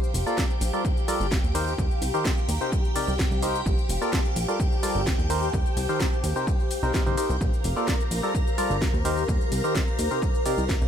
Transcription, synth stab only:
0.27 A#3 F4 A4 A#4 D5
0.73 G3 F4 A4 A#4 D5
1.08 G3 F4 A4 A#4 D5
1.55 D#3 D#4 G4 A#4 C5
2.14 D#3 D#4 G4 A#4 C5
2.61 C3 D#4 G4 A#4 C5
2.96 C3 D#4 G4 A#4 D5
3.42 D#4 G4 A#4 C5
4.02 A#3 F4 A4 A#4 D5
4.48 G3 F4 A4 A#4 D5
4.83 G3 F4 A4 A#4 D5
5.30 D#3 D#4 G4 A#4 C5
5.89 D#3 D#4 G4 A#4 C5
6.36 C3 D#4 G4 A#4 C5
6.83 C3 D#4 G4 A#4 C5
6.94 C3 G4 A#4 C5
7.06 C3 D#4 G4 A#4 C5
7.17 D#4 G4 A#4 C5
7.76 A#3 F4 A4 A#4 D5
8.23 G3 F4 A4 A#4 D5
8.58 G3 F4 A4 A#4 D5
9.05 D#3 D#4 G4 A#4 C5
9.64 D#3 D#4 G4 A#4 C5
10.11 C3 D#4 G4 A#4 C5
10.46 C3 D#4 G4 A#4 D5

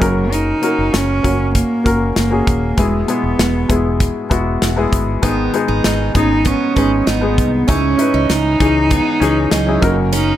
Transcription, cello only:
Already playing: F#3
0.31 D#4
0.93 C#4
1.54 A#3
2.16 A#3
2.78 G#3
3.07 B3
6.16 D#4
6.47 C#4
7.08 B3
7.69 C#4
8.31 D#4
9.53 F#3
10.14 D#4

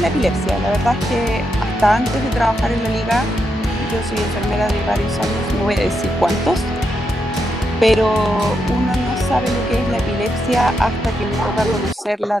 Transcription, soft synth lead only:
Already playing: F#5
0.50 G#5
1.02 A5
1.55 F#5
2.08 E5
3.67 G#5
4.43 F#5
4.72 E5
4.99 C#5
5.53 D5
5.80 E5
6.04 E5
6.57 F#5
6.84 G#5
7.90 A5
8.95 F#5
9.21 C#5
10.00 E5

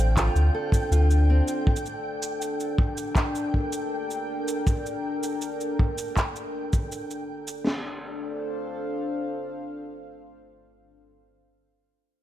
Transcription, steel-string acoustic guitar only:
Already playing: D3 C4 F4 A4
0.17 F4
0.55 A4
0.92 F4
1.30 C4

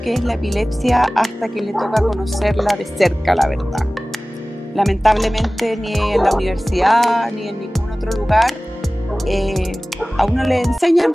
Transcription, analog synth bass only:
0.16 D2
0.53 A1
0.89 A#1
1.97 C2
2.88 D#2
3.06 D#2
3.42 A#1
3.78 C2
4.86 F1
5.77 A1
5.95 A1
6.31 F1
6.67 G1
7.76 F#1
8.66 A#1
8.84 A#1
9.21 F1
9.56 F#1
9.93 F#1
10.11 F#1
10.28 F#2
10.65 G1

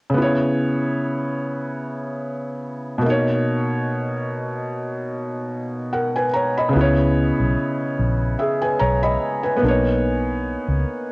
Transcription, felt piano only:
0.10 C#3
0.14 B3 E4
0.22 C#5
2.98 B2 A#3
3.06 D#4 C#5
5.93 A#4 F#5
6.16 B4 G#5
6.33 C#5 A#5
6.57 D#5 B5
6.69 C#3 B3
6.76 E4
6.81 C#5
8.39 G#4 E5
8.62 B4 G#5
8.80 C#5 A#5
9.03 D#5 B5
9.43 B4 G#5
9.57 A#3 B3
9.64 D4
9.68 D#4 C#5

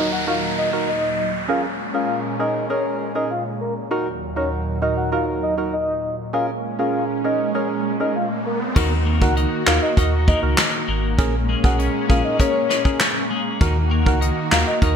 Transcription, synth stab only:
Already playing: D#4 F#4 A#4
0.27 D#4 F#4 A#4
0.73 D#4 F#4 A#4
1.48 C#4 G#4 A#4
1.94 C#4 G#4 A#4
2.39 C#4 G#4 A#4
2.70 C#4 G#4 A#4
3.15 C#4 G#4 A#4
3.91 D#4 F#4 A#4
4.36 D#4 F#4 A#4
4.82 D#4 F#4 A#4
5.12 D#4 F#4 A#4
5.58 D#4 F#4 A#4
6.33 C#4 G#4 A#4
6.79 C#4 G#4 A#4
7.24 C#4 G#4 A#4
7.55 C#4 G#4 A#4
8.00 C#4 G#4 A#4
8.76 D#4 F#4 A#4
9.21 D#4 F#4 A#4
9.67 D#4 F#4 A#4
9.97 D#4 F#4 A#4
10.42 D#4 F#4 A#4
11.18 C#4 G#4 A#4
11.64 C#4 G#4 A#4
12.09 C#4 G#4 A#4
12.39 C#4 G#4 A#4
12.85 C#4 G#4 A#4
13.61 D#4 F#4 A#4
14.06 D#4 F#4 A#4
14.52 D#4 F#4 A#4
14.82 D#4 F#4 A#4

